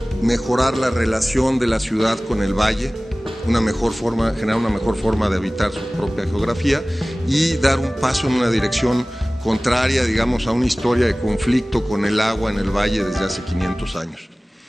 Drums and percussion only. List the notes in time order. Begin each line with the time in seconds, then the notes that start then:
0.11 kick, closed hi-hat, muted conga, low conga
0.28 closed hi-hat, muted conga, high conga
0.43 closed hi-hat
0.60 kick, closed hi-hat
0.74 snare, muted conga
0.91 closed hi-hat, muted conga
1.05 kick, closed hi-hat, high conga, low conga
1.22 closed hi-hat
1.37 kick, snare, closed hi-hat
1.54 closed hi-hat, muted conga
1.68 kick, closed hi-hat
1.86 closed hi-hat
2.00 snare
2.18 closed hi-hat, muted conga
2.31 open hi-hat, high conga, low conga
2.48 closed hi-hat
2.63 kick, closed hi-hat, muted conga, low conga
2.79 closed hi-hat, muted conga, high conga
2.95 closed hi-hat
3.12 kick, closed hi-hat
3.26 snare, muted conga
3.43 closed hi-hat, muted conga
3.56 kick, closed hi-hat, high conga, low conga
3.75 closed hi-hat
3.88 snare, closed hi-hat
4.06 closed hi-hat, muted conga
4.19 kick, closed hi-hat
4.38 closed hi-hat
4.51 snare, muted conga
4.69 kick, closed hi-hat
4.81 open hi-hat, high conga, low conga
5.00 snare, closed hi-hat
5.13 kick, closed hi-hat, low conga
5.30 closed hi-hat, muted conga, high conga
5.46 closed hi-hat
5.62 kick, closed hi-hat
5.76 snare
5.93 closed hi-hat, muted conga
6.07 kick, closed hi-hat, high conga, low conga
6.26 closed hi-hat
6.39 kick, snare, closed hi-hat
6.56 closed hi-hat
6.69 kick, closed hi-hat
6.88 closed hi-hat
7.01 snare, muted conga
7.18 closed hi-hat, muted conga
7.31 open hi-hat, high conga, low conga
7.50 snare, closed hi-hat
7.64 kick, closed hi-hat, low conga
7.80 closed hi-hat, muted conga, high conga
7.97 closed hi-hat
8.13 kick, closed hi-hat
8.27 snare, muted conga
8.43 closed hi-hat, muted conga
8.57 kick, closed hi-hat, high conga, low conga
8.76 closed hi-hat
8.90 snare, closed hi-hat, muted conga
9.06 closed hi-hat, muted conga
9.21 kick, closed hi-hat
9.40 closed hi-hat
9.53 snare, muted conga
9.71 kick, closed hi-hat
9.83 open hi-hat, high conga, low conga
10.01 snare, closed hi-hat
10.15 kick, closed hi-hat, muted conga, low conga
10.32 closed hi-hat, muted conga, high conga
10.47 closed hi-hat
10.63 kick, closed hi-hat
10.78 snare
10.95 closed hi-hat, muted conga
11.08 kick, closed hi-hat, high conga, low conga
11.27 closed hi-hat
11.41 kick, snare, closed hi-hat
11.58 closed hi-hat
11.72 kick, closed hi-hat
11.90 closed hi-hat
12.04 snare
12.22 closed hi-hat, muted conga
12.35 open hi-hat, high conga, low conga
12.53 snare, closed hi-hat
12.67 kick, closed hi-hat, low conga
12.84 closed hi-hat, muted conga, high conga
13.00 closed hi-hat
13.16 kick, closed hi-hat
13.30 snare
13.47 closed hi-hat, muted conga
13.61 kick, closed hi-hat, high conga, low conga
13.79 closed hi-hat
13.93 snare, closed hi-hat, muted conga